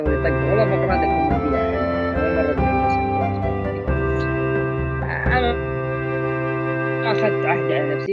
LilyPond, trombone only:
\new Staff \with { instrumentName = "Trombone" } { \time 3/4 \key c \major \tempo 4 = 134 e'2 e'4 | c'2 c'4 | c'2 b4 | e'2~ e'8 r8 |
e'2.~ | e'2. | }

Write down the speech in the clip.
وهو يطقطق والله فقراته كوميدية حلوة يعني. أول مرة أدري إن سيث رولينز كوميدي. أنا أخذت عهد على نفسي